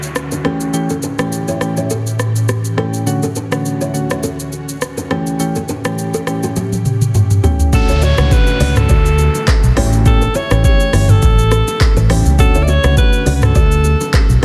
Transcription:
Already playing: ambient pad D2 D3 C#4 F#4, downlifter
0.03 shaker
0.15 cross-stick, shaker
0.32 nylon-string guitar D4 B4, shaker
0.44 ambient pad A2 E3 G4, synth keys E3 A3 C#4 G4, nylon-string guitar C#4 A4, cross-stick
0.60 shaker
0.73 synth keys E3 A3 C#4 G4, shaker
0.89 nylon-string guitar C#4 A4, shaker
1.03 nylon-string guitar D4 B4, shaker
1.18 synth keys E3 A3 C#4 G4, cross-stick, shaker
1.32 shaker
1.48 nylon-string guitar E4 C#5, shaker
1.61 synth keys E3 A3 C#4 G4, cross-stick, shaker
1.77 nylon-string guitar E4 C#5, shaker
1.90 nylon-string guitar C#4 A4, shaker
2.07 shaker
2.19 cross-stick, shaker
2.36 shaker
2.49 nylon-string guitar C#4 G4, cross-stick, shaker
2.65 shaker
2.77 synth keys E3 A3 C#4 G4, nylon-string guitar C#4 A4, cross-stick
2.94 shaker
3.06 ambient pad D2 D3 C#4 F#4, synth keys D3 A3 C#4 F#4, shaker
3.23 nylon-string guitar C#4 A4, shaker
3.36 nylon-string guitar D4 B4, shaker
3.51 synth keys D3 A3 C#4 F#4, cross-stick, shaker
3.65 shaker
3.81 nylon-string guitar E4 C#5, shaker
3.93 synth keys D3 A3 C#4 F#4, shaker
4.10 nylon-string guitar E4 C#5, cross-stick, shaker
4.23 nylon-string guitar C#4 A4, shaker
4.40 shaker
4.52 shaker
4.69 shaker
4.82 cross-stick, shaker
4.97 nylon-string guitar D4 B4, shaker
5.10 ambient pad A2 E3 G4, synth keys E3 A3 C#4 G4, nylon-string guitar C#4 A4, cross-stick
5.27 shaker
5.40 synth keys E3 A3 C#4 G4, shaker
5.55 nylon-string guitar C#4 A4, shaker
5.69 nylon-string guitar D4 B4, shaker
5.85 synth keys E3 A3 C#4 G4, cross-stick, shaker
5.98 shaker
6.14 nylon-string guitar C#4 A4, shaker
6.27 synth keys E3 A3 C#4 G4, cross-stick, shaker
6.43 nylon-string guitar A3 F#4, shaker
6.56 nylon-string guitar C#4 G4, high tom, shaker
6.72 high tom, shaker
6.85 mid tom, shaker
7.02 mid tom, shaker
7.14 nylon-string guitar A3 F#4, mid tom, shaker
7.31 mid tom, shaker
7.43 synth keys E3 A3 C#4 G4, nylon-string guitar B3 G4, floor tom, shaker
7.60 floor tom, shaker
7.73 fingered electric bass D2, ambient pad D3 A3 C#4 F#4, synth keys D3 A3 C#4 F#4, alto saxophone A4, kick, downlifter, low conga, shaker
7.89 nylon-string guitar E4 C#5, shaker
8.02 nylon-string guitar F#4 D5, alto saxophone C#5, shaker
8.18 fingered electric bass C#2, synth keys D3 A3 C#4 F#4, cross-stick, low bongo, shaker
8.31 alto saxophone B4, kick, high bongo, shaker
8.47 shaker
8.60 fingered electric bass C#2, synth keys D3 A3 C#4 F#4, nylon-string guitar F#4 D5, open hi-hat, shaker
8.76 alto saxophone A4, cross-stick, mid tom, shaker
8.89 fingered electric bass D2, nylon-string guitar F#4 D5, kick, low conga, shaker
9.06 shaker
9.18 high bongo, shaker
9.35 low bongo, shaker
9.47 kick, cross-stick, clap, high bongo, shaker
9.64 fingered electric bass B1, shaker
9.76 fingered electric bass A1, synth keys E3 A3 C#4 G4, nylon-string guitar E4 C#5, ambient pad G4, cross-stick, open hi-hat, low bongo, low conga
9.93 high bongo, shaker
10.05 synth keys E3 A3 C#4 G4, alto saxophone A4, kick, low conga, shaker
10.22 nylon-string guitar D4 B4, shaker
10.35 nylon-string guitar E4 C#5, alto saxophone C#5, shaker
10.51 fingered electric bass A1, synth keys E3 A3 C#4 G4, cross-stick, low bongo, shaker
10.64 alto saxophone C#5, kick, high bongo, shaker
10.80 shaker
10.93 fingered electric bass G1, synth keys E3 A3 C#4 G4, nylon-string guitar E4 C#5, cross-stick, open hi-hat, shaker
11.09 alto saxophone A4, mid tom, shaker
11.22 fingered electric bass A1, kick, low conga, shaker
11.39 shaker
11.51 nylon-string guitar C#4 A4, cross-stick, high bongo, shaker
11.68 low bongo, shaker
11.81 kick, cross-stick, clap, high bongo, shaker
11.96 fingered electric bass A1, nylon-string guitar D4 B4, shaker
12.09 synth keys E3 A3 C#4 G4, nylon-string guitar E4 C#5, cross-stick, open hi-hat, low bongo, low conga
12.26 fingered electric bass C#2, high bongo, shaker
12.39 fingered electric bass D2, synth keys D3 A3 C#4 F#4, ambient pad D3 F#4, alto saxophone A4, kick, low conga, shaker
12.55 nylon-string guitar E4 C#5, shaker
12.63 alto saxophone D5
12.68 nylon-string guitar F#4 D5, alto saxophone C#5, shaker
12.83 fingered electric bass C#2, synth keys D3 A3 C#4 F#4, cross-stick, low bongo, shaker
12.97 alto saxophone B4, kick, high bongo, shaker
13.13 shaker
13.26 fingered electric bass C#2, synth keys D3 A3 C#4 F#4, nylon-string guitar F#4 D5, open hi-hat, shaker
13.35 alto saxophone B4
13.42 alto saxophone A4, cross-stick, mid tom, shaker
13.55 fingered electric bass D2, nylon-string guitar F#4 D5, kick, low conga, shaker
13.72 shaker
13.84 high bongo, shaker
14.01 low bongo, shaker
14.13 kick, cross-stick, clap, high bongo, shaker
14.30 fingered electric bass B1, shaker

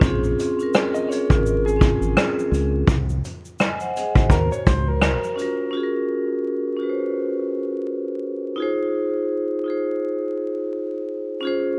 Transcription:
Already playing: clean electric guitar C5
0.00 fingered electric bass A#1, vibraphone C4 C#4, kick, shaker
0.05 vibraphone F4 G#4
0.24 shaker
0.39 closed hi-hat, shaker
0.57 vibraphone C4 C#4, shaker
0.61 vibraphone F4 A#4
0.74 cross-stick, shaker
0.94 clean electric guitar D#5, shaker
1.07 vibraphone C4 C#4, clean electric guitar C#5
1.11 vibraphone F4 G#4, closed hi-hat, shaker
1.30 fingered electric bass G#1, clean electric guitar A#4, kick, shaker
1.46 shaker
1.66 clean electric guitar G#4, shaker
1.77 vibraphone C4 C#4, kick
1.82 vibraphone F4 G#4, closed hi-hat, shaker
2.01 fingered electric bass G#1, shaker
2.17 cross-stick, shaker
2.39 shaker
2.51 fingered electric bass C#2, closed hi-hat, shaker
2.87 fingered electric bass C2, kick, shaker
3.09 shaker
3.25 closed hi-hat, shaker
3.45 shaker
3.59 vibraphone D#5 G#5, cross-stick, shaker
3.80 vibraphone C5 F#5, shaker
3.96 vibraphone G#4 D#5, closed hi-hat, shaker
4.15 fingered electric bass G#1, vibraphone F#4 C5, kick
4.30 fingered electric bass D#2, clean electric guitar A#4, kick, shaker
4.52 clean electric guitar C#5, muted fingered electric bass stroke, shaker
4.67 fingered electric bass C#2, clean electric guitar C5, kick, closed hi-hat, shaker
4.88 clean electric guitar A#4
5.01 cross-stick, shaker
5.24 shaker
5.35 vibraphone C#4 F4, closed hi-hat, shaker
5.40 vibraphone F#4 A#4
5.71 vibraphone C#4 F4
5.75 vibraphone F#4 G#4
5.83 vibraphone A#4
6.77 vibraphone C#4 F4
6.81 vibraphone F#4 B4
6.90 vibraphone C5
8.56 vibraphone D#4 F4
8.60 vibraphone G#4 C5
9.64 vibraphone D#4 F4 G#4
9.70 vibraphone C5
11.41 vibraphone C#4 F4
11.45 vibraphone G#4 C5

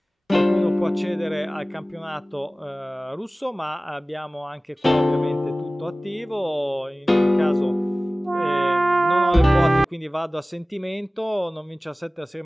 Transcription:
0.30 hollow-body jazz guitar G3 D4 F4
0.35 hollow-body jazz guitar C5
4.84 hollow-body jazz guitar D3 C4 F4 A4
7.08 hollow-body jazz guitar G3 B3 F4 G#4
8.27 muted trumpet F4
9.34 upright bass C2, hollow-body jazz guitar E3, brush sweep
9.40 hollow-body jazz guitar D4, muted trumpet G4

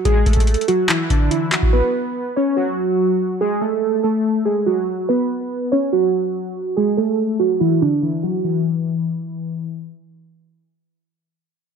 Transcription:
0.05 synth keys G#3 G#4, kick, closed hi-hat
0.26 synth keys A3 A4, kick, closed hi-hat
0.33 kick, closed hi-hat
0.40 closed hi-hat
0.47 closed hi-hat
0.54 closed hi-hat
0.61 closed hi-hat
0.68 synth keys F#3 F#4, closed hi-hat
0.89 synth keys E3 E4, clap, closed hi-hat
1.10 synth keys D3 D4, kick, closed hi-hat
1.31 synth keys E3 E4, closed hi-hat
1.52 synth keys F#3 F#4, clap, closed hi-hat
1.63 kick
1.73 synth keys B3 B4
2.36 synth keys C#4 C#5
2.57 synth keys F#3 F#4
3.41 synth keys G#3 G#4
3.61 synth keys A3 A4
4.04 synth keys A3 A4
4.45 synth keys G#3 G#4
4.66 synth keys F#3 F#4
5.09 synth keys B3 B4
5.72 synth keys C#4 C#5
5.93 synth keys F#3 F#4
6.77 synth keys G#3 G#4
6.97 synth keys A3 A4
7.40 synth keys F#3 F#4
7.60 synth keys E3 E4
7.82 synth keys D3 D4
8.02 synth keys E3 E4
8.23 synth keys F#3 F#4
8.44 synth keys E3

